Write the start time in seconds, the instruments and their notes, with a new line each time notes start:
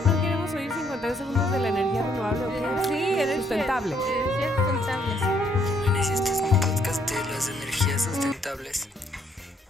Already playing: tanpura A#2 D#3 A#3
0.05 tanpura D#3, sarangi D#4, tabla tin, tabla ge
0.66 tanpura A#3
0.71 tabla na
1.03 tabla na
1.28 tanpura A#3
1.35 sarangi G4, tabla na, tabla ge
1.89 tanpura A#2
2.00 sarangi D#4, tabla te
2.15 tabla te
2.31 tabla ke
2.48 tanpura D#3, tabla te
2.64 sarangi G4, tabla na
2.99 sarangi G4
3.10 tanpura A#3
3.29 tabla tin
3.61 tabla na
3.70 tanpura A#3
3.92 sarangi C5, tabla te
4.09 tabla te
4.26 sarangi C#5, tabla ke
4.30 tanpura A#2
4.42 tabla te
4.58 sarangi C5, tabla na, tabla ge
4.75 sarangi A#4
4.90 tanpura D#3, tabla te
5.06 tabla ge
5.22 sarangi G4, tabla na, tabla ge
5.39 sarangi G#4
5.53 tanpura A#3, tabla ge
5.87 sarangi G#4, tabla na, tabla ge
5.99 sarangi G4
6.13 tanpura A#3
6.19 tabla te
6.51 sarangi D#4, tabla tin, tabla ge
6.74 tanpura A#2
7.16 tabla na
7.34 tanpura D#3
7.81 tabla na, tabla ge
7.95 tanpura A#3
8.13 sarangi C#4, tabla te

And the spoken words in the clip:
no queremos oír 52 segundos de la energía renovable o qué era? Sí, energía Sustentable. Energía sustentable. Soy Diego Jiménez y este es un podcast de las energías sustentables.